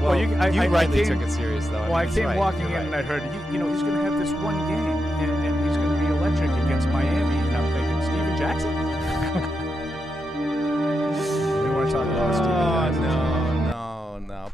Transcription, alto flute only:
0.05 1.72 D4 medium
3.48 4.35 D4 medium
4.34 5.21 D#4 loud
5.20 6.50 D4 medium
6.49 6.93 C4 medium
6.91 7.50 D4 loud
7.78 9.88 D#4 medium
10.33 11.21 D4 medium
11.19 12.07 G4 medium
12.06 12.92 F4 medium
12.90 13.72 D#4 medium

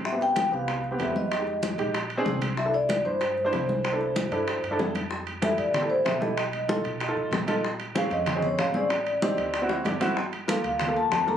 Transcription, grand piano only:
0.12 0.40 B3 medium
0.12 0.40 C4 medium
0.12 0.40 G4 medium
0.51 0.79 B3 medium
0.51 0.80 C4 medium
0.51 0.80 G4 medium
0.91 1.24 B3 medium
0.91 1.25 C4 medium
0.91 1.25 G4 medium
1.38 1.66 G#3 medium
1.38 1.66 D#4 medium
1.38 1.67 G4 medium
1.78 1.94 G#3 medium
1.78 1.95 D#4 medium
1.78 1.95 G4 medium
2.17 2.51 C4 loud
2.17 2.51 D4 medium
2.17 2.52 G#4 loud
2.65 2.93 D4 medium
2.65 2.93 E4 medium
2.65 2.93 A4 medium
3.05 3.33 D4 medium
3.05 3.33 E4 medium
3.05 3.33 C5 medium
3.45 3.78 D4 medium
3.45 3.78 E4 medium
3.45 3.79 C5 loud
3.92 4.20 D4 medium
3.92 4.20 E4 medium
3.92 4.20 A4 medium
4.32 4.60 D4 medium
4.32 4.60 E4 medium
4.32 4.60 A4 medium
4.71 5.04 D4 medium
4.71 5.05 E4 medium
4.71 5.05 A4 loud
5.42 5.70 E4 medium
5.42 5.70 G4 medium
5.42 5.70 A4 medium
5.81 6.09 E4 medium
5.81 6.09 G4 medium
5.81 6.10 A4 medium
6.21 6.37 E4 medium
6.21 6.37 G4 medium
6.21 6.38 A4 medium
6.68 6.96 D#4 medium
6.68 6.97 F4 medium
6.68 6.97 A4 loud
7.08 7.36 D#4 medium
7.08 7.36 F4 medium
7.08 7.36 A4 loud
7.47 7.63 D#4 loud
7.47 7.64 F4 medium
7.47 7.64 A4 loud
7.95 8.23 C4 medium
7.95 8.23 C#4 medium
7.95 8.23 G#4 medium
8.34 8.62 C4 medium
8.34 8.63 C#4 medium
8.34 8.63 G#4 medium
8.74 8.90 C4 medium
8.74 8.91 C#4 medium
8.74 8.91 G#4 medium
9.22 9.50 C4 loud
9.22 9.50 D#4 medium
9.22 9.50 G4 loud
9.61 9.89 C4 medium
9.61 9.89 E4 medium
9.61 9.89 F#4 loud
9.85 10.00 D5 medium
10.00 10.16 C4 medium
10.00 10.17 E4 medium
10.00 10.17 F#4 loud
10.00 10.16 F#5 medium
10.48 10.76 A#3 medium
10.48 10.76 F4 medium
10.48 10.76 A4 medium
10.87 11.15 A#3 medium
10.87 11.15 F4 medium
10.87 11.16 A4 medium
11.27 11.36 A#3 medium
11.27 11.36 F4 medium
11.27 11.36 A4 medium

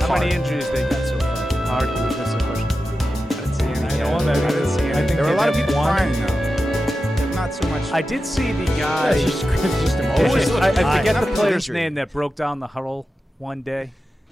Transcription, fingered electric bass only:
0.16 0.27 C2 medium
0.31 0.53 C3 medium
0.75 0.86 C2 medium
0.90 1.20 C2 medium
1.20 1.43 A#1 medium
1.50 1.73 A1 loud
1.96 2.07 A1 loud
2.11 muted fingered electric bass stroke soft
2.25 2.36 A2 medium
2.55 2.66 A1 medium
2.70 3.00 A1 medium
3.00 3.22 B1 medium
3.45 3.56 C#2 medium
3.60 3.71 D2 loud
3.75 3.86 D#2 medium
3.90 4.12 D2 loud
4.19 4.42 D2 medium
4.64 4.75 F#2 medium
4.93 5.05 D2 medium
5.09 5.31 D3 medium
5.54 5.65 D2 medium
5.68 5.91 D2 medium
5.98 6.21 A#1 loud
6.28 6.50 A1 loud
6.73 6.84 A1 medium
7.03 7.14 A2 loud
7.33 7.44 A1 medium
7.62 7.83 A1 loud
8.37 8.57 A1 loud
8.67 8.78 A1 loud
9.12 9.23 B1 medium
9.42 9.53 B1 medium
9.71 9.82 A1 medium
9.86 10.09 C#2 loud
10.16 10.39 B1 medium
10.46 10.68 A1 medium
10.76 10.98 G1 loud
11.06 11.17 G1 loud

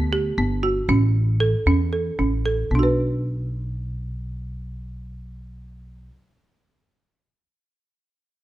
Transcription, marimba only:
0.13 0.33 G4 medium
0.38 0.59 B3 medium
0.63 0.84 F#4 medium
0.89 1.31 C#4 medium
1.40 1.61 A4 medium
1.67 1.87 C#4 medium
1.93 2.13 A4 soft
2.19 2.40 C#4 soft
2.46 2.66 A4 soft
2.71 6.09 B3 soft
2.71 6.13 D4 soft
2.79 6.17 F#4 soft
2.79 6.21 B4 soft

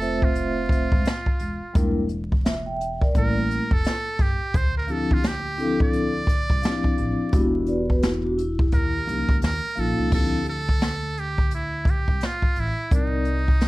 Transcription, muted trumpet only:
0.00 0.25 A4 loud
0.24 1.97 F4 medium
3.17 3.75 A#4 loud
3.73 4.23 A4 loud
4.21 4.58 G4 medium
4.56 4.77 C5 loud
4.77 4.93 A#4 medium
4.91 5.15 A4 medium
5.13 5.28 F4 medium
5.27 5.82 G4 loud
5.82 7.52 D5 loud
8.74 9.39 A#4 medium
9.45 9.81 A#4 loud
9.79 10.13 A4 loud
10.14 10.46 A4 loud
10.49 11.21 A4 loud
11.19 11.53 G4 loud
11.54 11.92 E4 medium
11.90 12.27 G4 medium
12.25 12.61 F4 medium
12.60 12.93 E4 medium
12.95 13.68 D#4 medium

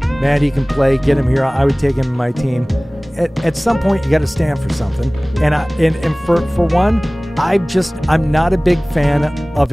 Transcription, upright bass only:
0.00 1.00 F#1 loud
1.03 1.33 A#1 medium
1.70 2.00 F#1 medium
2.70 3.67 A#1 loud
3.70 4.34 C#2 medium
4.36 6.34 C2 medium
6.36 6.70 C#2 medium
6.70 7.00 C2 loud
7.03 8.00 A#1 loud
8.03 9.00 F1 loud
9.03 9.66 A#1 medium

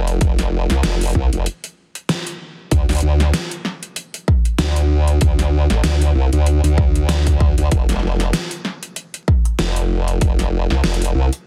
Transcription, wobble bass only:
0.00 0.19 F1 loud
0.21 0.67 F1 loud
0.71 0.82 C2 loud
0.84 1.13 F1 medium
1.15 1.30 C2 medium
1.33 1.46 F1 loud
2.72 2.86 D2 loud
2.89 3.00 D2 loud
3.03 3.32 D2 loud
4.58 5.19 D2 loud
5.22 5.68 D2 loud
5.70 5.82 A1 medium
5.84 6.13 D2 loud
6.15 6.30 C2 loud
6.33 6.61 D2 loud
6.64 7.55 D2 loud
7.58 7.69 D2 loud
7.72 7.86 F1 loud
7.89 8.00 F1 loud
8.02 8.32 F1 medium
9.59 10.19 F1 loud
10.22 10.68 F1 loud
10.70 10.82 C2 loud
10.84 11.13 F1 loud
11.15 11.30 C2 medium

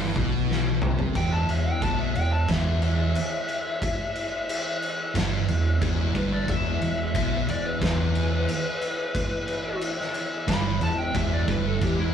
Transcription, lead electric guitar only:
1.16 1.32 G5 medium
1.33 1.49 A5 medium
1.50 1.66 E5 medium
1.66 1.82 G5 loud
1.83 1.99 A5 medium
1.99 2.15 E5 medium
2.16 2.32 G5 medium
2.33 2.48 A5 medium
2.50 2.81 E5 medium
2.83 4.78 E5 medium
6.17 6.32 B4 loud
6.32 6.49 D5 medium
6.49 7.46 E5 loud
7.50 7.66 D5 medium
7.66 7.82 B4 medium
7.83 9.78 B4 loud
10.49 10.81 B5 loud
10.83 10.98 A5 medium
10.98 11.14 G5 medium
11.17 11.33 E5 medium
11.33 11.49 D5 medium
11.50 11.67 B4 medium
11.67 11.84 A4 medium
11.84 11.99 G4 loud
11.99 12.14 E4 medium

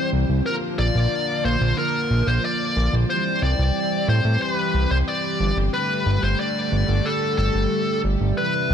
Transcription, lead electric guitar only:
0.46 0.55 A#4 loud
0.79 1.45 D5 loud
1.45 1.76 C5 loud
1.78 2.29 A#4 loud
2.27 2.44 C5 loud
2.44 2.93 D5 loud
3.10 3.43 C5 loud
3.43 4.09 D5 loud
4.09 4.42 C5 loud
4.42 4.53 C5 medium
4.53 4.91 B4 medium
4.91 4.96 C5 loud
5.08 5.57 D5 loud
5.74 6.23 B4 loud
6.24 6.39 C5 medium
6.40 7.07 D5 loud
7.06 7.37 A4 medium
7.38 8.00 A4 medium
8.38 8.73 B4 medium

